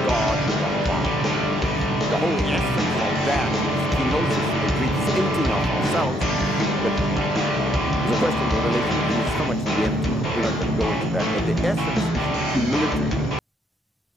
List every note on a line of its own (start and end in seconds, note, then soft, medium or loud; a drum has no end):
0.09 0.24 G1 loud
0.09 1.04 G2 loud
0.09 1.04 D3 loud
0.09 1.03 G3 loud
0.09 kick loud
0.09 crash loud
0.28 0.43 G1 medium
0.28 kick medium
0.47 0.62 G1 loud
0.47 snare loud
0.47 open hi-hat medium
0.67 0.81 G1 loud
0.85 1.00 G1 medium
0.85 kick loud
0.85 open hi-hat medium
1.04 1.20 G1 medium
1.04 1.23 G2 medium
1.04 1.23 D3 medium
1.04 1.23 G3 loud
1.04 kick loud
1.23 1.38 G1 loud
1.23 1.61 G2 medium
1.23 1.62 D3 medium
1.23 1.62 G3 loud
1.23 snare loud
1.23 open hi-hat medium
1.43 1.58 G1 medium
1.62 1.92 G1 loud
1.62 2.57 G2 medium
1.62 2.57 D3 loud
1.62 2.56 G3 loud
1.62 kick loud
1.62 open hi-hat medium
1.81 kick medium
2.00 2.15 G1 medium
2.00 snare loud
2.00 open hi-hat medium
2.19 2.34 G1 medium
2.39 2.54 G1 loud
2.39 kick loud
2.39 open hi-hat medium
2.58 2.73 C2 medium
2.58 2.75 G2 medium
2.58 2.76 D3 medium
2.58 2.76 G3 medium
2.58 kick medium
2.77 2.97 F1 medium
2.77 2.95 G2 medium
2.77 2.95 D3 medium
2.77 2.96 G3 medium
2.77 snare loud
2.77 open hi-hat medium
2.95 3.11 F#1 medium
2.95 3.90 D2 loud
2.95 3.91 A2 loud
2.95 3.91 D3 loud
2.95 snare medium
3.15 3.30 F#1 loud
3.15 crash loud
3.34 3.49 F#1 loud
3.34 kick medium
3.53 3.69 F#1 medium
3.53 snare loud
3.53 open hi-hat medium
3.73 3.87 F#1 medium
3.92 4.07 F#1 medium
3.92 4.10 D2 medium
3.92 4.10 A2 medium
3.92 4.09 D3 medium
3.92 kick loud
3.92 open hi-hat medium
4.10 4.26 F#1 medium
4.10 4.48 D2 medium
4.10 4.48 A2 medium
4.10 4.48 D3 medium
4.10 kick medium
4.30 4.45 F#1 medium
4.30 snare loud
4.30 open hi-hat medium
4.49 4.64 F#1 loud
4.49 5.44 D2 loud
4.49 5.44 A2 loud
4.49 5.45 D3 loud
4.68 4.98 F#1 loud
4.68 kick loud
4.68 open hi-hat medium
4.88 kick medium
5.06 5.21 F#1 medium
5.06 snare loud
5.06 open hi-hat medium
5.26 5.41 F#1 medium
5.45 5.60 F#1 medium
5.45 5.63 D2 medium
5.45 5.63 A2 medium
5.45 5.62 D3 loud
5.45 kick loud
5.45 open hi-hat medium
5.63 5.79 B1 medium
5.63 6.02 D2 medium
5.63 6.01 A2 medium
5.63 6.01 D3 medium
5.63 kick medium
5.83 6.12 F#1 loud
5.83 snare loud
5.83 open hi-hat medium
6.21 6.36 G1 loud
6.21 7.16 G2 loud
6.21 7.16 D3 loud
6.21 7.15 G3 loud
6.21 kick loud
6.21 crash loud
6.41 6.55 G1 medium
6.41 kick medium
6.59 6.74 G1 loud
6.59 snare loud
6.59 open hi-hat medium
6.79 6.94 G1 loud
6.97 7.12 G1 loud
6.97 kick loud
6.97 open hi-hat medium
7.17 7.32 G1 medium
7.17 7.35 G2 medium
7.17 7.35 D3 medium
7.17 7.35 G3 medium
7.17 kick medium
7.35 7.51 G1 medium
7.35 7.73 G2 medium
7.35 7.74 D3 medium
7.35 7.74 G3 medium
7.35 snare loud
7.35 open hi-hat medium
7.55 7.75 C2 medium
7.73 8.03 D1 loud
7.73 8.68 D2 loud
7.73 8.69 A2 loud
7.73 8.68 D3 loud
7.73 kick loud
7.73 open hi-hat medium
7.93 kick medium
8.12 8.27 D1 medium
8.12 snare loud
8.12 open hi-hat medium
8.33 8.47 D1 loud
8.51 8.65 D1 medium
8.51 kick loud
8.51 snare medium
8.69 8.84 G1 medium
8.69 8.87 D2 medium
8.69 8.88 A2 medium
8.69 8.87 D3 medium
8.69 snare medium
8.88 9.18 D1 medium
8.88 9.26 D2 medium
8.88 9.26 A2 medium
8.88 9.26 D3 medium
8.88 snare loud
9.09 snare loud
9.27 9.40 D1 medium
9.27 9.45 D2 medium
9.27 9.45 A2 medium
9.27 9.46 D3 medium
9.27 kick loud
9.27 open hi-hat medium
9.46 9.58 D1 medium
9.46 9.64 D2 medium
9.46 9.64 A2 medium
9.46 open hi-hat medium
9.66 9.78 D1 medium
9.66 9.84 D2 medium
9.66 9.84 A2 medium
9.66 9.84 D3 medium
9.66 snare loud
9.66 open hi-hat medium
9.85 9.97 D2 medium
9.85 10.02 D2 medium
9.85 10.03 A2 medium
9.85 kick medium
9.85 open hi-hat medium
10.04 10.16 D1 medium
10.04 10.22 D2 medium
10.04 10.22 A2 medium
10.04 kick loud
10.04 open hi-hat medium
10.24 10.36 D1 medium
10.24 10.42 D2 medium
10.24 10.42 A2 medium
10.24 10.42 D3 medium
10.24 open hi-hat medium
10.43 10.55 D1 medium
10.43 10.60 D2 medium
10.43 10.60 A2 medium
10.43 snare loud
10.43 open hi-hat medium
10.62 10.74 D1 medium
10.62 10.79 D2 medium
10.62 10.80 A2 medium
10.62 kick medium
10.62 open hi-hat medium
10.81 10.93 A1 loud
10.81 10.99 A2 medium
10.81 10.99 E3 medium
10.81 10.99 A3 medium
10.81 kick loud
10.81 open hi-hat medium
11.00 11.13 A1 medium
11.00 11.18 A2 medium
11.00 11.18 E3 medium
11.00 open hi-hat medium
11.19 11.32 A1 medium
11.19 11.37 A2 medium
11.19 11.38 E3 medium
11.19 11.38 A3 medium
11.19 snare loud
11.19 open hi-hat medium
11.38 11.51 A1 medium
11.38 11.56 A2 medium
11.38 11.56 E3 medium
11.38 kick medium
11.38 open hi-hat medium
11.57 11.70 A1 medium
11.57 11.75 A2 medium
11.57 11.75 E3 medium
11.57 kick loud
11.57 open hi-hat medium
11.77 11.89 A1 medium
11.77 11.95 A2 medium
11.77 11.96 E3 medium
11.77 11.96 A3 medium
11.77 open hi-hat medium
11.96 12.08 C#2 medium
11.96 12.14 A2 medium
11.96 12.14 E3 medium
11.96 snare loud
11.96 open hi-hat medium
12.15 12.28 D1 medium
12.15 12.34 D2 medium
12.15 12.34 A2 loud
12.15 12.34 D3 loud
12.15 kick loud
12.15 open hi-hat medium
12.34 12.46 D1 loud
12.34 12.53 D2 medium
12.34 12.53 A2 loud
12.34 12.53 D3 loud
12.34 crash loud
12.53 12.66 D1 medium
12.53 12.71 D2 medium
12.53 12.72 A2 medium
12.53 open hi-hat medium
12.72 12.85 D1 medium
12.72 12.91 D2 medium
12.72 12.91 A2 medium
12.72 12.92 D3 medium
12.72 snare loud
12.72 open hi-hat medium
12.91 13.04 D2 medium
12.91 13.10 D2 medium
12.91 13.10 A2 medium
12.91 kick medium
12.91 open hi-hat medium
13.11 13.24 D1 medium
13.11 13.29 D2 medium
13.11 13.29 A2 medium
13.11 kick loud
13.11 open hi-hat medium
13.31 13.39 D1 medium
13.31 13.39 D2 medium
13.31 13.39 A2 loud
13.31 13.39 D3 loud
13.31 open hi-hat medium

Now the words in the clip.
God the Father. The whole essence of that is kenosis in the Greek, is emptying of ourselves. But there's a question in relation to Jesus. How much did he empty? We're not going to go into that. But the essence is humility.